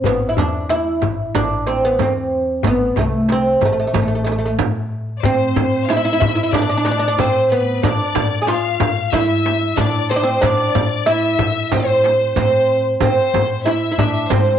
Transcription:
0.04 0.35 A1 medium
0.04 0.29 B3 medium
0.04 darbuka dum medium
0.04 frame drum medium
0.29 0.37 E4 medium
0.37 0.98 E2 medium
0.37 0.70 D4 medium
0.37 darbuka dum medium
0.37 frame drum medium
0.53 darbuka ka soft
0.69 1.35 E4 medium
0.69 darbuka tek medium
0.69 frame drum medium
0.87 darbuka ka soft
1.02 1.32 A1 medium
1.02 frame drum medium
1.02 darbuka dum medium
1.35 1.96 A1 medium
1.35 1.65 D4 medium
1.35 frame drum medium
1.35 darbuka dum medium
1.67 1.84 C4 medium
1.67 darbuka tek medium
1.67 frame drum medium
1.85 2.01 B3 medium
1.99 2.60 E2 medium
1.99 2.67 C4 medium
1.99 frame drum medium
1.99 darbuka dum medium
2.16 darbuka ka soft
2.32 darbuka ka soft
2.63 2.94 A1 medium
2.63 2.99 B3 medium
2.63 darbuka dum medium
2.63 frame drum medium
2.96 3.58 C2 medium
2.96 3.31 A3 medium
2.96 darbuka dum medium
2.96 frame drum medium
3.29 3.64 C4 medium
3.29 darbuka tek medium
3.29 frame drum medium
3.61 3.91 A1 medium
3.61 frame drum medium
3.61 darbuka dum medium
3.65 3.71 A3 medium
3.72 3.78 A3 soft
3.78 3.85 A3 soft
3.78 darbuka ka soft
3.87 3.93 A3 soft
3.94 4.55 A1 medium
3.94 4.01 A3 soft
3.94 frame drum medium
3.94 darbuka dum medium
4.02 4.07 A3 soft
4.08 4.14 A3 soft
4.15 4.22 A3 soft
4.24 4.30 A3 soft
4.24 darbuka tek medium
4.24 frame drum medium
4.32 4.37 A3 soft
4.38 4.44 A3 soft
4.45 4.52 A3 soft
4.59 5.20 A2 medium
4.59 frame drum medium
4.59 darbuka dum medium
4.75 darbuka ka soft
4.92 darbuka ka soft
5.09 darbuka ka soft
5.17 5.24 D5 soft
5.23 5.54 A2 medium
5.23 5.91 C4 medium
5.23 5.82 C5 medium
5.23 darbuka dum loud
5.23 frame drum medium
5.56 6.17 A2 medium
5.56 frame drum medium
5.56 darbuka dum loud
5.73 darbuka ka soft
5.83 5.90 F5 medium
5.89 5.95 E4 medium
5.89 6.54 E5 medium
5.89 darbuka tek medium
5.89 frame drum medium
5.97 6.04 E4 medium
6.05 6.12 E4 medium
6.13 6.19 E4 medium
6.20 6.52 A2 medium
6.20 6.27 E4 medium
6.20 darbuka dum loud
6.20 frame drum medium
6.28 6.34 E4 medium
6.35 6.42 E4 medium
6.35 darbuka ka soft
6.43 6.50 E4 medium
6.53 7.15 A2 medium
6.53 6.61 D4 medium
6.53 7.19 D5 medium
6.53 darbuka dum loud
6.53 frame drum medium
6.62 6.68 D4 medium
6.69 6.76 D4 medium
6.77 6.84 D4 medium
6.85 6.90 D4 medium
6.85 darbuka tek medium
6.85 frame drum medium
6.91 6.98 D4 medium
6.99 7.07 D4 medium
7.08 7.15 D4 medium
7.18 7.79 A2 medium
7.18 7.52 C4 medium
7.18 7.44 C5 medium
7.18 frame drum medium
7.18 darbuka dum medium
7.36 darbuka ka soft
7.45 7.51 C5 soft
7.52 7.81 B3 medium
7.52 7.84 B4 medium
7.83 7.98 A2 loud
7.83 8.41 D4 medium
7.83 8.44 D5 medium
7.83 darbuka dum loud
7.83 frame drum loud
8.15 8.77 A2 medium
8.15 frame drum loud
8.15 darbuka dum medium
8.42 8.48 G#4 medium
8.47 9.13 F4 medium
8.47 9.13 F5 medium
8.47 darbuka tek medium
8.47 frame drum medium
8.80 9.11 A2 medium
8.80 frame drum medium
8.80 darbuka dum loud
8.97 darbuka ka soft
9.12 9.74 G#2 medium
9.12 9.77 E4 medium
9.12 9.78 E5 medium
9.12 darbuka dum medium
9.12 frame drum medium
9.46 darbuka tek medium
9.46 frame drum medium
9.77 10.38 A2 medium
9.77 10.10 D4 medium
9.77 10.10 D5 medium
9.77 frame drum medium
9.77 darbuka dum medium
9.94 darbuka ka soft
10.10 10.16 C4 medium
10.10 10.42 C5 medium
10.16 10.23 D4 medium
10.23 10.41 C4 medium
10.41 10.72 A2 medium
10.41 11.06 D4 medium
10.41 11.08 D5 medium
10.41 frame drum medium
10.41 darbuka dum medium
10.75 11.36 A2 medium
10.75 frame drum medium
10.75 darbuka dum medium
11.06 11.73 E4 loud
11.06 11.72 E5 medium
11.06 darbuka tek medium
11.06 frame drum medium
11.39 11.69 A2 medium
11.39 frame drum medium
11.39 darbuka dum loud
11.56 darbuka ka soft
11.71 12.33 A2 medium
11.71 12.35 C4 medium
11.71 12.35 C5 medium
11.71 frame drum medium
11.71 darbuka dum medium
12.04 darbuka tek medium
12.04 frame drum medium
12.36 12.97 A2 medium
12.36 12.82 C4 medium
12.36 12.82 C5 medium
12.36 frame drum medium
12.36 darbuka dum medium
12.54 darbuka ka soft
13.00 13.16 A2 medium
13.00 13.68 C4 medium
13.00 13.62 C5 medium
13.00 frame drum medium
13.00 darbuka dum medium
13.34 13.94 A2 medium
13.34 frame drum medium
13.34 darbuka dum medium
13.52 darbuka ka soft
13.66 13.90 E4 medium
13.66 14.31 E5 medium
13.66 darbuka tek medium
13.66 frame drum medium
13.92 13.98 E4 medium
13.98 14.28 A2 medium
13.98 14.32 D4 medium
13.98 frame drum medium
13.98 darbuka dum medium
14.17 darbuka ka soft
14.30 14.58 G#2 medium
14.30 14.58 C4 medium
14.30 14.58 C5 medium
14.30 frame drum medium
14.30 darbuka dum medium

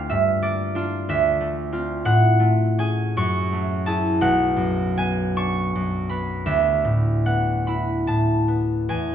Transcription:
0.00 0.13 D2 medium
0.00 0.14 A3 soft
0.00 0.13 C4 soft
0.00 0.74 D4 soft
0.00 0.75 F4 soft
0.00 0.41 D5 medium
0.00 2.09 F5 medium
0.00 0.24 G5 loud
0.10 1.12 G2 medium
0.10 0.66 E5 medium
0.42 1.12 A#3 soft
0.42 2.08 D5 medium
0.75 2.08 D4 medium
0.75 1.71 F4 medium
1.09 2.09 D2 medium
1.09 4.23 E5 loud
1.41 2.38 A3 medium
1.72 2.08 C4 soft
1.72 2.08 F4 medium
2.05 3.19 A2 medium
2.05 3.31 F#5 loud
2.40 3.51 A3 medium
2.78 4.23 C#4 soft
2.78 3.86 G#4 medium
2.78 4.96 G#5 medium
3.17 4.23 F#2 medium
3.17 4.23 C#6 loud
3.53 4.23 A3 medium
3.86 4.24 E4 soft
3.86 6.49 G#4 soft
3.86 4.23 A5 medium
4.21 6.49 B1 medium
4.21 7.25 F#5 loud
4.57 5.74 F#2 medium
4.98 6.09 B3 medium
4.98 6.49 G#5 loud
5.36 8.91 D4 medium
5.36 6.61 C#6 loud
5.75 6.50 F#2 soft
6.09 7.24 B3 soft
6.09 7.66 B5 medium
6.46 8.91 D2 medium
6.46 9.14 E5 medium
6.84 8.07 A2 soft
7.26 8.47 B3 soft
7.26 9.14 F#5 medium
7.67 9.14 E4 soft
7.67 9.14 B5 medium
8.07 8.92 A2 soft
8.07 8.91 A5 medium
8.48 9.14 B3 soft
8.89 9.14 E2 medium
8.89 9.14 G#5 medium

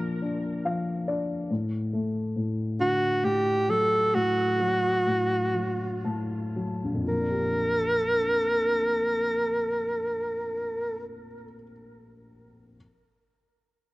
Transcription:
0.00 1.46 A#2 soft
0.00 0.65 F3 soft
0.00 0.22 D4 soft
0.22 1.06 D4 soft
0.65 1.47 F3 soft
0.65 1.04 F5 soft
1.08 1.49 D4 soft
1.08 1.47 D5 soft
1.50 2.35 A2 soft
1.93 3.64 A3 soft
2.36 3.22 A2 soft
2.79 4.55 D3 soft
2.79 3.26 F#4 medium
3.23 4.13 A2 soft
3.23 3.71 G4 medium
3.69 4.58 F#3 soft
3.69 4.16 A4 medium
4.14 5.05 A2 soft
4.14 6.04 F#4 medium
4.59 5.53 F#3 soft
5.06 6.03 A2 soft
5.54 6.54 F#3 soft
6.05 7.04 A2 soft
6.05 7.03 A5 soft
6.56 7.06 F#3 soft
6.84 11.25 A#1 soft
6.94 11.35 F2 soft
7.03 11.44 F3 soft
7.08 11.02 A#4 medium
7.12 11.53 A#3 soft
7.21 11.62 D4 soft
7.31 11.72 G4 soft

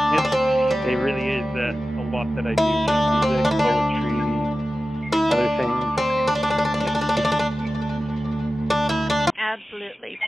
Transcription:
0.00 5.76 D2 medium
0.00 0.19 D4 medium
0.18 0.25 C4 medium
0.25 0.32 D4 medium
0.32 0.72 C4 medium
0.71 1.56 G3 medium
2.58 2.87 E4 medium
2.88 3.22 D4 medium
3.22 3.44 C4 medium
3.45 3.50 D4 medium
3.51 3.57 E4 medium
3.59 4.52 D4 medium
5.13 5.31 E4 medium
5.31 5.97 D4 medium
5.76 9.30 D2 medium
5.98 6.28 C4 medium
6.28 6.34 D4 medium
6.35 6.42 D4 soft
6.43 6.49 D4 soft
6.50 6.57 D4 soft
6.58 6.64 D4 soft
6.65 6.72 D4 soft
6.74 6.79 D4 soft
6.80 6.86 D4 soft
6.87 6.94 D4 soft
6.95 7.00 D4 soft
7.01 7.08 D4 soft
7.09 7.15 D4 soft
7.17 7.24 D4 soft
7.25 7.31 D4 soft
7.32 7.38 D4 medium
7.39 7.46 D4 medium
8.70 8.89 D4 medium
8.89 9.09 E4 medium
9.10 9.27 D4 medium
9.27 9.30 F4 medium

